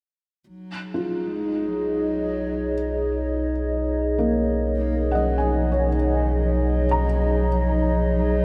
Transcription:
0, 0, Header, 1, 5, 480
1, 0, Start_track
1, 0, Tempo, 779221
1, 300, Time_signature, 4, 2, 24, 8
1, 2217, Tempo, 766284
1, 5249, End_track
2, 0, Start_track
2, 0, Title_t, "Felt piano"
2, 0, Program_c, 0, 0
2, 426, Control_c, 0, 64, 127
2, 580, Note_on_c, 0, 65, 55
2, 1676, Note_off_c, 0, 65, 0
2, 2583, Note_on_c, 0, 58, 66
2, 3166, Note_on_c, 0, 78, 61
2, 3189, Note_on_c, 0, 75, 58
2, 3332, Note_on_c, 0, 80, 58
2, 3544, Note_on_c, 0, 73, 58
2, 3642, Note_off_c, 0, 75, 0
2, 3679, Note_off_c, 0, 58, 0
2, 4256, Note_off_c, 0, 78, 0
2, 4293, Note_on_c, 0, 82, 58
2, 4385, Note_off_c, 0, 80, 0
2, 4635, Note_off_c, 0, 73, 0
2, 5249, Note_off_c, 0, 82, 0
2, 5249, End_track
3, 0, Start_track
3, 0, Title_t, "Ambient pad"
3, 0, Program_c, 1, 92
3, 286, Note_on_c, 1, 63, 67
3, 493, Note_on_c, 1, 68, 63
3, 648, Note_on_c, 1, 75, 59
3, 966, Note_on_c, 1, 73, 73
3, 5249, Note_off_c, 1, 63, 0
3, 5249, Note_off_c, 1, 68, 0
3, 5249, Note_off_c, 1, 73, 0
3, 5249, Note_off_c, 1, 75, 0
3, 5249, End_track
4, 0, Start_track
4, 0, Title_t, "Cello"
4, 0, Program_c, 2, 42
4, 302, Note_on_c, 2, 54, 79
4, 783, Note_on_c, 2, 56, 80
4, 792, Note_off_c, 2, 54, 0
4, 1022, Note_on_c, 2, 54, 91
4, 1031, Note_off_c, 2, 56, 0
4, 1979, Note_off_c, 2, 54, 0
4, 2948, Note_on_c, 2, 58, 88
4, 3167, Note_off_c, 2, 58, 0
4, 3182, Note_on_c, 2, 54, 88
4, 3427, Note_on_c, 2, 53, 73
4, 3437, Note_off_c, 2, 54, 0
4, 3666, Note_on_c, 2, 51, 73
4, 3675, Note_off_c, 2, 53, 0
4, 3898, Note_on_c, 2, 53, 73
4, 3907, Note_off_c, 2, 51, 0
4, 4123, Note_off_c, 2, 53, 0
4, 4126, Note_on_c, 2, 54, 79
4, 4617, Note_on_c, 2, 53, 86
4, 4627, Note_off_c, 2, 54, 0
4, 5091, Note_on_c, 2, 54, 87
4, 5100, Note_off_c, 2, 53, 0
4, 5249, Note_off_c, 2, 54, 0
4, 5249, End_track
5, 0, Start_track
5, 0, Title_t, "Analog synth bass"
5, 0, Program_c, 3, 38
5, 296, Note_on_c, 3, 35, 78
5, 5249, Note_off_c, 3, 35, 0
5, 5249, End_track
0, 0, End_of_file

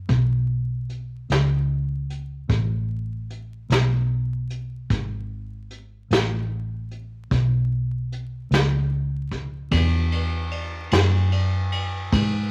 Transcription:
0, 0, Header, 1, 3, 480
1, 0, Start_track
1, 0, Key_signature, 4, "major"
1, 0, Tempo, 802461
1, 55, Time_signature, 12, 3, 24, 8
1, 7479, End_track
2, 0, Start_track
2, 0, Title_t, "Fingered electric bass"
2, 0, Program_c, 0, 33
2, 52, Note_on_c, 0, 35, 76
2, 752, Note_off_c, 0, 35, 0
2, 776, Note_on_c, 0, 37, 76
2, 1474, Note_off_c, 0, 37, 0
2, 1489, Note_on_c, 0, 33, 76
2, 2190, Note_off_c, 0, 33, 0
2, 2212, Note_on_c, 0, 35, 79
2, 2912, Note_off_c, 0, 35, 0
2, 2932, Note_on_c, 0, 32, 73
2, 3632, Note_off_c, 0, 32, 0
2, 3652, Note_on_c, 0, 33, 81
2, 4352, Note_off_c, 0, 33, 0
2, 4374, Note_on_c, 0, 35, 71
2, 5073, Note_off_c, 0, 35, 0
2, 5089, Note_on_c, 0, 37, 76
2, 5790, Note_off_c, 0, 37, 0
2, 5810, Note_on_c, 0, 40, 75
2, 6510, Note_off_c, 0, 40, 0
2, 6534, Note_on_c, 0, 42, 86
2, 7233, Note_off_c, 0, 42, 0
2, 7255, Note_on_c, 0, 44, 73
2, 7479, Note_off_c, 0, 44, 0
2, 7479, End_track
3, 0, Start_track
3, 0, Title_t, "Drums"
3, 54, Note_on_c, 9, 36, 92
3, 54, Note_on_c, 9, 42, 69
3, 114, Note_off_c, 9, 36, 0
3, 114, Note_off_c, 9, 42, 0
3, 535, Note_on_c, 9, 42, 46
3, 595, Note_off_c, 9, 42, 0
3, 776, Note_on_c, 9, 42, 66
3, 788, Note_on_c, 9, 38, 96
3, 836, Note_off_c, 9, 42, 0
3, 848, Note_off_c, 9, 38, 0
3, 1257, Note_on_c, 9, 42, 53
3, 1317, Note_off_c, 9, 42, 0
3, 1492, Note_on_c, 9, 42, 77
3, 1493, Note_on_c, 9, 36, 99
3, 1552, Note_off_c, 9, 42, 0
3, 1553, Note_off_c, 9, 36, 0
3, 1976, Note_on_c, 9, 42, 57
3, 2036, Note_off_c, 9, 42, 0
3, 2214, Note_on_c, 9, 42, 73
3, 2226, Note_on_c, 9, 38, 100
3, 2274, Note_off_c, 9, 42, 0
3, 2286, Note_off_c, 9, 38, 0
3, 2694, Note_on_c, 9, 42, 57
3, 2754, Note_off_c, 9, 42, 0
3, 2932, Note_on_c, 9, 36, 96
3, 2932, Note_on_c, 9, 42, 70
3, 2992, Note_off_c, 9, 36, 0
3, 2992, Note_off_c, 9, 42, 0
3, 3414, Note_on_c, 9, 42, 52
3, 3473, Note_off_c, 9, 42, 0
3, 3654, Note_on_c, 9, 42, 69
3, 3665, Note_on_c, 9, 38, 96
3, 3714, Note_off_c, 9, 42, 0
3, 3725, Note_off_c, 9, 38, 0
3, 4135, Note_on_c, 9, 42, 50
3, 4195, Note_off_c, 9, 42, 0
3, 4374, Note_on_c, 9, 36, 99
3, 4375, Note_on_c, 9, 42, 70
3, 4434, Note_off_c, 9, 36, 0
3, 4435, Note_off_c, 9, 42, 0
3, 4858, Note_on_c, 9, 42, 51
3, 4918, Note_off_c, 9, 42, 0
3, 5095, Note_on_c, 9, 42, 71
3, 5106, Note_on_c, 9, 38, 100
3, 5155, Note_off_c, 9, 42, 0
3, 5166, Note_off_c, 9, 38, 0
3, 5572, Note_on_c, 9, 36, 62
3, 5572, Note_on_c, 9, 42, 55
3, 5631, Note_off_c, 9, 42, 0
3, 5632, Note_off_c, 9, 36, 0
3, 5811, Note_on_c, 9, 51, 81
3, 5812, Note_on_c, 9, 36, 95
3, 5870, Note_off_c, 9, 51, 0
3, 5872, Note_off_c, 9, 36, 0
3, 6053, Note_on_c, 9, 51, 59
3, 6112, Note_off_c, 9, 51, 0
3, 6289, Note_on_c, 9, 51, 57
3, 6349, Note_off_c, 9, 51, 0
3, 6528, Note_on_c, 9, 51, 78
3, 6539, Note_on_c, 9, 38, 99
3, 6587, Note_off_c, 9, 51, 0
3, 6599, Note_off_c, 9, 38, 0
3, 6771, Note_on_c, 9, 51, 58
3, 6830, Note_off_c, 9, 51, 0
3, 7010, Note_on_c, 9, 51, 62
3, 7070, Note_off_c, 9, 51, 0
3, 7253, Note_on_c, 9, 36, 115
3, 7253, Note_on_c, 9, 51, 86
3, 7312, Note_off_c, 9, 36, 0
3, 7313, Note_off_c, 9, 51, 0
3, 7479, End_track
0, 0, End_of_file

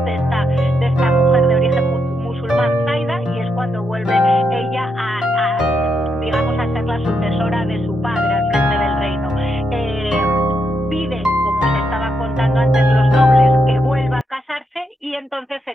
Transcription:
0, 0, Header, 1, 2, 480
1, 0, Start_track
1, 0, Tempo, 777202
1, 1534, Time_signature, 4, 2, 24, 8
1, 2983, Tempo, 739827
1, 5383, Tempo, 790514
1, 6343, Tempo, 755668
1, 8947, End_track
2, 0, Start_track
2, 0, Title_t, "Harp"
2, 0, Program_c, 0, 46
2, 0, Note_on_c, 0, 41, 53
2, 0, Note_on_c, 0, 61, 40
2, 0, Note_on_c, 0, 75, 69
2, 0, Note_on_c, 0, 77, 71
2, 109, Note_on_c, 0, 48, 37
2, 354, Note_on_c, 0, 73, 61
2, 591, Note_on_c, 0, 53, 38
2, 593, Note_off_c, 0, 61, 0
2, 600, Note_on_c, 0, 61, 39
2, 605, Note_on_c, 0, 65, 44
2, 608, Note_on_c, 0, 72, 68
2, 848, Note_off_c, 0, 75, 0
2, 1055, Note_off_c, 0, 73, 0
2, 1062, Note_on_c, 0, 73, 70
2, 1537, Note_on_c, 0, 46, 56
2, 1542, Note_on_c, 0, 74, 77
2, 1556, Note_off_c, 0, 41, 0
2, 1556, Note_off_c, 0, 48, 0
2, 1557, Note_off_c, 0, 73, 0
2, 1561, Note_off_c, 0, 61, 0
2, 1574, Note_off_c, 0, 77, 0
2, 2002, Note_off_c, 0, 53, 0
2, 2009, Note_on_c, 0, 53, 41
2, 2501, Note_on_c, 0, 55, 41
2, 2508, Note_off_c, 0, 65, 0
2, 2512, Note_on_c, 0, 60, 42
2, 2515, Note_on_c, 0, 65, 44
2, 2521, Note_on_c, 0, 79, 78
2, 3018, Note_off_c, 0, 72, 0
2, 3232, Note_on_c, 0, 77, 76
2, 3475, Note_on_c, 0, 39, 59
2, 3480, Note_on_c, 0, 75, 83
2, 3490, Note_off_c, 0, 55, 0
2, 3490, Note_off_c, 0, 79, 0
2, 3491, Note_off_c, 0, 46, 0
2, 3491, Note_off_c, 0, 60, 0
2, 3492, Note_off_c, 0, 74, 0
2, 3952, Note_on_c, 0, 46, 44
2, 3956, Note_on_c, 0, 73, 75
2, 4417, Note_off_c, 0, 53, 0
2, 4420, Note_on_c, 0, 53, 45
2, 4428, Note_on_c, 0, 56, 46
2, 4436, Note_on_c, 0, 63, 50
2, 5022, Note_off_c, 0, 65, 0
2, 5134, Note_off_c, 0, 77, 0
2, 5142, Note_on_c, 0, 77, 72
2, 5384, Note_on_c, 0, 37, 68
2, 5386, Note_on_c, 0, 80, 96
2, 5403, Note_off_c, 0, 46, 0
2, 5404, Note_off_c, 0, 39, 0
2, 5849, Note_on_c, 0, 44, 48
2, 5970, Note_off_c, 0, 75, 0
2, 6337, Note_off_c, 0, 53, 0
2, 6341, Note_off_c, 0, 63, 0
2, 6342, Note_on_c, 0, 53, 49
2, 6345, Note_on_c, 0, 60, 51
2, 6346, Note_on_c, 0, 85, 97
2, 6350, Note_on_c, 0, 63, 51
2, 6419, Note_off_c, 0, 73, 0
2, 6881, Note_off_c, 0, 56, 0
2, 7066, Note_on_c, 0, 84, 94
2, 7290, Note_off_c, 0, 37, 0
2, 7297, Note_on_c, 0, 37, 68
2, 7303, Note_on_c, 0, 82, 100
2, 7311, Note_off_c, 0, 44, 0
2, 7311, Note_off_c, 0, 77, 0
2, 7312, Note_off_c, 0, 53, 0
2, 7312, Note_off_c, 0, 80, 0
2, 7312, Note_off_c, 0, 85, 0
2, 7774, Note_on_c, 0, 48, 50
2, 8013, Note_on_c, 0, 80, 80
2, 8246, Note_on_c, 0, 55, 48
2, 8247, Note_off_c, 0, 60, 0
2, 8255, Note_on_c, 0, 60, 50
2, 8257, Note_off_c, 0, 63, 0
2, 8265, Note_on_c, 0, 63, 55
2, 8265, Note_on_c, 0, 79, 80
2, 8426, Note_off_c, 0, 80, 0
2, 8947, Note_off_c, 0, 37, 0
2, 8947, Note_off_c, 0, 48, 0
2, 8947, Note_off_c, 0, 55, 0
2, 8947, Note_off_c, 0, 60, 0
2, 8947, Note_off_c, 0, 63, 0
2, 8947, Note_off_c, 0, 79, 0
2, 8947, Note_off_c, 0, 82, 0
2, 8947, Note_off_c, 0, 84, 0
2, 8947, End_track
0, 0, End_of_file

